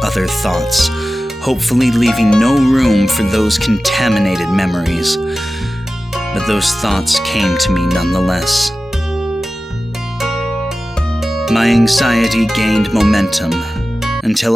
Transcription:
<<
  \new Staff \with { instrumentName = "Cuban tres" } { \time 4/4 \key bes \dorian \tempo 4 = 118 des''4 c''8 bes'2 r8 | f''8 des''4 c''8 bes'4 bes'8 g'8 | aes'4. r2 r8 | f'8 aes'4 bes'4 c''4 des''8~ |
des''2~ des''8 r4. | bes'4. ees''2 des''8~ | des''8 c''8 bes'2 r4 | }
  \new Staff \with { instrumentName = "Cuban tres" } { \time 4/4 \key bes \dorian des''8 aes'4 g'4 bes'4 f'8 | des'4 f'4 des'8 bes'4 des''8~ | des''8 aes'4 g'4 bes'4 f'8 | des'4 f'4 des'8 bes'4 des''8~ |
des''8 aes'4 g'4 bes'4 f'8 | des'4 f'4 des''8 g'4 des'8 | f'8 aes'4 des''4 bes'4 des'8 | }
  \new Staff \with { instrumentName = "Upright bass" } { \clef bass \time 4/4 \key bes \dorian bes,,4. ees,4. bes,,4~ | bes,,4. ees,4. bes,,4~ | bes,,4. ees,4. bes,,4~ | bes,,4. ees,4. bes,,4~ |
bes,,4. ees,4. bes,,4~ | bes,,4. ees,4. bes,,4~ | bes,,4. ees,4. bes,,4 | }
>>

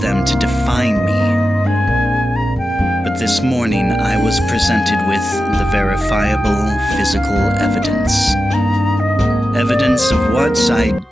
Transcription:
<<
  \new Staff \with { instrumentName = "Flute" } { \time 4/4 \key c \minor \tempo 4 = 131 f''4. ees''2 aes''8~ | aes''4 bes''8 g''4 f''4 r8 | g''4. aes''2 g''8~ | g''4 ees''8 g''4 aes''4 f''8~ |
f''4 ees''8 g''4 bes''4 ees''8~ | ees''8 r8 \tuplet 3/2 { d''4 c''8~ } c''8 bes'4 c''8 | }
  \new Staff \with { instrumentName = "Tine electric piano" } { \time 4/4 \key c \minor <c' bes' d'''>1 | <c' aes' bes' d''>1 | <c' aes' bes' d''>1 | <ees' g' f''>2. <des' ces'' ees''>4 |
<c' bes' d''>1 | <c' aes' bes' ges''>2~ <c' aes' bes' ges''>8 <c' aes' bes' ges''>4. | }
  \new Staff \with { instrumentName = "Nylon-string guitar" } { \time 4/4 \key c \minor << { r8 <ees bes d'>8 <ees bes>4. <ees bes>4 <aes c' d'>8~ | <aes c' d'>4. r8 <aes c' d'>4 <aes c' d'>4~ | <aes c' d'>4 <aes c' d'>4 r8 <aes c' d'>4 <aes ees' g'>8~ | <aes ees' g'>4. r8 <aes ees' g'>8 r8 <fes ces' ees'>4 |
<ees bes d'>8 <ees bes d'>8 <ees bes d'>4 r8 <ees bes d'>4. | <ges bes c'>2 <ges bes c'>4 <ges bes c'>4 | } \\ { c2 g,2 | bes,2 f2 | bes,2 f2 | f2 c4 r4 |
g,2 g,2 | aes,2 ees2 | } >> }
  \new Staff \with { instrumentName = "Upright bass" } { \clef bass \time 4/4 \key c \minor c,4. g,8 g,2 | bes,,4. f,8 f,2 | bes,,4. f,8 f,2 | f,,4. c,8 c,4 des,4 |
g,,4. g,8 g,2 | aes,,4. ees,8 ees,2 | }
  \new DrumStaff \with { instrumentName = "Drums" } \drummode { \time 4/4 r4 r4 r4 r4 | r4 r4 r4 r4 | r4 r4 r4 r4 | <hh bd ss>8 hh8 hh8 hh8 <hh bd ss>8 hh8 <hh ss>8 <hh bd>8 |
<hh bd>8 hh8 <hh ss>8 <hh bd>8 <hh bd>8 <hh ss>8 hh8 hh8 | <hh bd ss>8 hh8 hh8 hh8 <hh bd ss>8 hh8 <hh ss>8 <hh bd>8 | }
>>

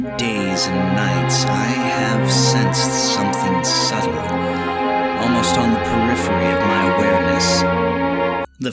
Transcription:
<<
  \new Staff \with { instrumentName = "Violin section" } { \time 3/4 \key f \minor \tempo 4 = 85 aes'2. | bes'2. | aes'2. | bes'2~ bes'8 r8 | }
  \new Staff \with { instrumentName = "Viola section" } { \time 3/4 \key f \minor c'2.~ | c'2. | c'2. | des'2~ des'8 r8 | }
  \new Staff \with { instrumentName = "Violin section" } { \time 3/4 \key f \minor aes16 c'16 f'16 c'16 aes16 c'16 f'16 c'16 aes16 c'16 f'16 c'16 | g16 bes16 c'16 e'16 c'16 bes16 g16 bes16 c'16 e'16 c'16 bes16 | aes16 c'16 f'16 c'16 aes16 c'16 f'16 c'16 aes16 c'16 f'16 c'16 | bes16 des'16 f'16 des'16 bes16 des'16 f'16 des'16 bes16 des'16 f'16 des'16 | }
  \new Staff \with { instrumentName = "Cello section" } { \clef bass \time 3/4 \key f \minor c2.~ | c2. | f,2.~ | f,2~ f,8 r8 | }
>>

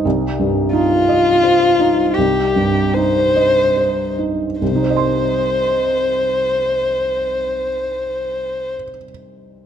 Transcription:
<<
  \new Staff \with { instrumentName = "Violin" } { \time 3/4 \key c \minor \tempo 4 = 71 r4 f'2 | g'4 c''4. r8 | c''2.~ | c''2. | }
  \new Staff \with { instrumentName = "Felt piano" } { \time 3/4 \key c \minor <c, ees'>8 g,8 ees'8 ees''8 c''8 ees'8 | c,8 g,8 ees'8 ees''8 c''8 ees'8 | <c, c ees' c'' ees'' c'''>2.~ | <c, c ees' c'' ees'' c'''>2. | }
>>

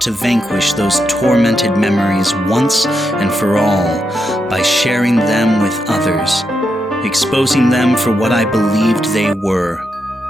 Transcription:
\new Staff \with { instrumentName = "Grand piano" } { \time 4/4 \key d \phrygian \tempo 4 = 206 r8 <g g' g''>4 <d d' d''>4 <f f' f''>8 <d' d'' d'''>4 | <des des' des''>4 <f f' f''>4 <g g' g''>8 <f f' f''>4 <d' d'' d'''>8~ | <d' d'' d'''>8 <a a' a''>4 <d d' d''>4 <f f' f''>8 <d' d'' d'''>4 | <d d' d''>4 <fis fis' fis''>4 <a a' a''>8 <fis fis' fis''>4 <d' d'' d'''>8~ |
<d' d'' d'''>8 <g g' g''>4 <d d' d''>4 <f f' f''>8 <d' d'' d'''>4 | <ees ees' ees''>4 <g g' g''>4 <c' c'' c'''>8 <a a' a''>4 <d' d'' d'''>8~ | <d' d'' d'''>8 <g g' g''>4 <d d' d''>4 <f f' f''>8 <d' d'' d'''>4 | <c c' c''>4 <ees ees' ees''>4 <f f' f''>8 <ees ees' ees''>4 <d' d'' d'''>8 | }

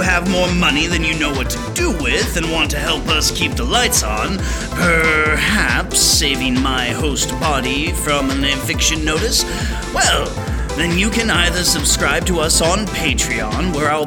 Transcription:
<<
  \new Staff \with { instrumentName = "Supersaw synth" } { \time 4/4 \key c \major \tempo 4 = 138 <e' g'>16 r16 <c' a'>8 r16 <c' a'>8 r16 <a' c''>8 r16 <c'' e''>16 r16 <b' d''>8 r16 | <b' d''>8 r16 <g' b'>8 r16 <f' a'>8 r16 <f' a'>8 r16 <f' a'>8 r16 <c' a'>16~ | <c' a'>16 r16 <g' b'>8 r16 <g' b'>8 r16 <e' c''>8 r16 <c'' e''>16 r16 <c'' e''>8 r16 | <a' c''>8 r16 <c' a'>8 r16 <e' g'>8 r16 <e' g'>8 r16 <e' g'>8 r16 <e' g'>16~ |
<e' g'>16 r16 <c' a'>8 r16 <c' a'>8 r16 <a' c''>8 r16 <c'' e''>16 r16 <b' d''>8 r16 | <b' d''>8 r16 <g' b'>8 r16 <f' a'>8 r16 <f' a'>8 r16 <f' a'>8 r16 <c' a'>16~ | <c' a'>16 r16 <g' b'>8 r16 <g' b'>8 r16 <b' d''>8 r16 <g' b'>16 r16 <e' g'>8 r16 | <a' c''>8 r16 <c' a'>8 r16 <e' g'>8 r16 <e' g'>8 r16 <e' g'>8 r16 <e' g'>16 | }
  \new Staff \with { instrumentName = "Supersaw synth" } { \time 4/4 \key c \major << { <e c'>1 | <d b>1 | <e c'>1~ | <e c'>1~ |
<e c'>1 | <d b>1 | <e c'>1~ | <e c'>1 | } \\ { a1 | g1~ | g1 | a1~ |
a1 | g1~ | g1 | a1 | } >> }
  \new Staff \with { instrumentName = "Synth arpeggio sound" } { \time 4/4 \key c \major a16 a16 e16 a16 e16 a16 a'16 e16 a16 a16 e16 c'16 e16 a,16 a'16 a16 | a16 a16 e16 a16 e16 a16 a'16 e16 a16 a16 e16 b16 e16 a,16 a'16 a16 | a16 a16 e16 a16 e16 a16 a'16 e16 a16 a16 a16 b16 a16 a'16 e'16 a'16 | a16 a'16 e16 a16 e16 a16 a'16 e16 a16 a16 e16 c'16 e16 a,16 a'16 a16 |
a16 a'16 e16 a16 e16 a16 a'16 e16 a16 a16 e16 c'16 e16 a,16 a'16 a16 | a16 a'16 e16 a16 e16 a16 a'16 e16 a16 a16 e16 b16 e16 a,16 a'16 a16 | a16 a'16 e16 a16 e16 a16 a'16 e16 a16 a16 e16 c'16 e16 a,16 a'16 a16 | a16 a'16 e16 a16 e16 a16 a'16 e16 a16 a16 e16 c'16 e16 a,16 a'16 a16 | }
  \new Staff \with { instrumentName = "Analog synth bass" } { \clef bass \time 4/4 \key c \major r16 a,,16 a,,16 a,,16 r16 a,,16 a,,16 a,,16 r16 a,,16 a,,16 g,,16 r16 a,16 a,,16 a,16 | r16 g,,16 g,,16 g,,16 r16 g,,16 g,,16 g,,16 r16 g,,16 g,,16 f,,16 r16 g,16 g,,16 g,16 | r16 c,16 c,16 c,16 r16 c,16 c,16 c,16 r16 c,16 g,,16 c,16 r16 c,16 c,16 d,16 | r16 a,,16 a,,16 a,,16 r16 a,,16 a,,16 a,,16 r16 a,,16 a,,16 g,,16 r16 a,16 a,,16 a,16 |
r16 a,,16 a,,16 a,,16 r16 a,,16 a,,16 a,,16 r16 a,,16 a,,16 g,,16 r16 a,16 a,,16 a,16 | r16 g,,16 g,,16 g,,16 r16 g,,16 g,,16 g,,16 r16 g,,16 g,,16 f,,16 r16 g,16 g,,16 g,16 | r16 c,16 c,16 c,16 r16 c,16 c,16 c,16 r16 c,16 c,16 g,,16 r16 c,16 c,16 g,,16 | r16 a,,16 a,,16 a,,16 r16 a,,16 a,,16 a,,16 r16 a,,16 a,,16 g,,16 r16 a,16 a,,16 a,16 | }
  \new DrumStaff \with { instrumentName = "Drums" } \drummode { \time 4/4 <hh bd cymr>16 hh16 <hho cymr>16 hh16 <hc hh bd cymr>16 hh16 <hho cymr>16 hh16 <hh bd cymr>16 hh16 <hho cymr>16 hh16 <hc hh bd cymr>16 hh16 <hho cymr>16 hh16 | <hh bd cymr>16 hh16 <hho bd cymr>16 hh16 <hc hh bd cymr>16 hh16 <hho cymr>16 hh16 <hh bd cymr>16 hh16 <hho cymr>16 hh16 <hc hh bd cymr>16 hh16 <hho cymr>16 hh16 | <hh bd cymr>16 hh16 <hho cymr>16 hh16 <hc hh bd cymr>16 hh16 <hho cymr>16 hh16 <hh bd cymr>16 hh16 <hho cymr>16 hh16 <hc hh bd cymr>16 hh16 <hho cymr sn>16 hh16 | <hh bd cymr>16 hh16 <hho bd cymr>16 hh16 <hc hh bd cymr>16 hh16 <hho cymr>16 hh16 <hh bd cymr>16 hh16 <hho cymr>16 hh16 <hc hh bd cymr>16 hh16 <hho cymr>16 hh16 |
<hh bd cymr>16 hh16 <hho cymr>16 hh16 <hc hh bd cymr>16 hh16 <hho cymr>16 hh16 <hh bd cymr>16 hh16 <hho cymr>16 hh16 <hc hh bd cymr>16 hh16 <hho cymr>16 hh16 | <hh bd cymr>16 hh16 <hho bd cymr>16 hh16 <hc hh bd cymr>16 hh16 <hho cymr>16 hh16 <hh bd cymr>16 hh16 <hho cymr>16 hh16 <hc hh bd cymr>16 hh16 <hho cymr>16 hh16 | <hh bd cymr>16 hh16 <hho cymr>16 hh16 <hc hh bd cymr>16 hh16 <hho cymr>16 hh16 <hh bd cymr>16 hh16 <hho cymr>16 hh16 <hc hh bd cymr>16 hh16 <hho cymr>16 hh16 | <hh bd cymr>16 hh16 <hho bd cymr>16 hh16 <hc hh bd cymr>16 hh16 <hho cymr>16 hh16 <hh bd cymr>16 hh16 <hho cymr>16 hh16 <hc hh bd cymr>16 hh16 <hho cymr>16 hh16 | }
>>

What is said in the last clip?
have more money than you know what to do with and want to help us keep the lights on, perhaps saving my host body from an eviction notice, well, then you can either subscribe to us on Patreon, where I'll